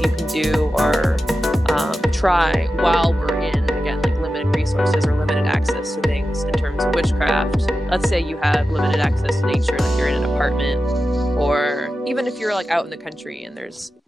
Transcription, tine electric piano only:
X:1
M:4/4
L:1/16
Q:"Swing 16ths" 1/4=120
K:Bm
V:1 name="Tine electric piano"
z6 [A,B,DFB] z4 [A,B,DFB] z [A,B,DFB] z2 | z6 [G,B,DFB] z3 [G,B,DFd] z2 [G,B,DFB] z2 | z6 [G,B,DFB] z3 [G,B,DFd] z2 [G,B,DFB] z2 | z6 [G,B,DFB] z3 [G,B,DFd] z2 [G,B,DFB] z2 |
z6 [G,B,DFB] z4 [G,B,DFB] z [G,B,DFB] [A,B,DFB]2- | [A,B,DFB]16- | [A,B,DFB]16 |]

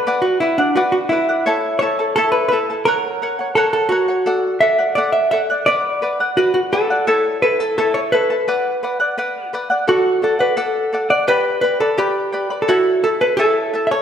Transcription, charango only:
X:1
M:2/4
L:1/16
Q:1/4=86
K:Bm
V:1 name="Charango"
[Bdf]2 [Bdf] [df] [Bdf]2 [Bdf] [df] | [EAcea]2 [EAea] [EAa] [EAcea]2 [EAea] [EAa] | [^Acf]2 [Acf] [cf] [Acf]2 [Acf] [cf] | [Adf]2 [Adf] [df] [Adf]2 [Adf] [df] |
[Bdf]2 [Bdf] [df] [Bdf]2 [Bdf] [df] | [EAcea]2 [EAea] [EAa] [EAcea]2 [EAea] [EAa] | [Bdf]2 [Bdf] [df] [Bdf]2 [Bdf] [df] | [Adf]2 [Adf] [df] [Adf]2 [Adf] [df] |
[GBdgb]2 [Bdgb] [Bdb] [GBdgb]2 [Bdgb] [Bdb] | [EAcea]2 [EAea] [EAa] [EAcea]2 [EAea] [EAa] |]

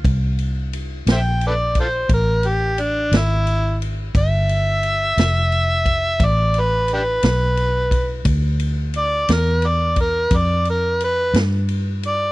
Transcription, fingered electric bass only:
X:1
M:12/8
L:1/8
Q:3/8=58
K:Gmix
V:1 name="Fingered electric bass" clef=bass
C,,3 _B,,,3 A,,,3 _A,,,3 | G,,,3 F,,,3 A,,,3 B,,,3 | D,,3 E,,3 F,,3 G,,3 |]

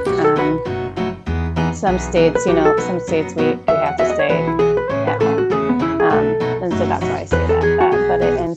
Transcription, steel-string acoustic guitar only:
X:1
M:4/4
L:1/8
Q:"Swing" 1/4=198
K:E
V:1 name="Steel-string acoustic guitar"
[B,,F,A,DF] z [B,,F,A,DF] z [B,,F,A,DF] z [B,,F,A,DF] z | [E,B,DG] z [E,B,DG] z [E,B,DG] z [E,B,DG] z | [B,,F,B,DF] z [B,,F,B,DF] z [B,,F,B,DF] z [B,,F,B,DF] z | [E,F,B,FG] z [E,F,B,FG] z [E,F,B,FG] z [E,F,B,FG] z |
[C,E,A,CG] z [C,E,A,CG] z [C,E,A,CG] z [C,E,A,CG] z | [B,,F,A,DF] z [B,,F,A,DF] z [B,,F,A,DF] z [B,,F,A,DF] z | [E,B,DG] z [E,B,DG] z [E,B,DG] z [E,B,DG] z |]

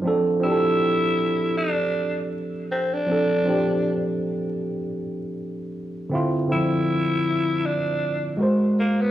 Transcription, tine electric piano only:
X:1
M:4/4
L:1/8
Q:"Swing 16ths" 1/4=79
K:F
V:1 name="Tine electric piano"
[F,CDA] [F,CDGA]3 z4 | [F,CDA] [F,CDG]3 z4 | [D,CEF] [D,F,CE]3 z2 [^G,^F^A^B]2 |]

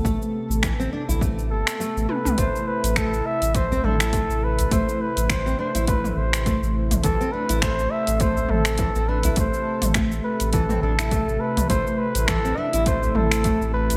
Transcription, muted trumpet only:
X:1
M:4/4
L:1/8
Q:"Swing 16ths" 1/4=103
K:Am
V:1 name="Muted trumpet"
z4 z A2 B | c B A e c A2 B | c B c c B c2 z | A B c e c A2 B |
c2 z B A A2 B | c B A e c A2 B |]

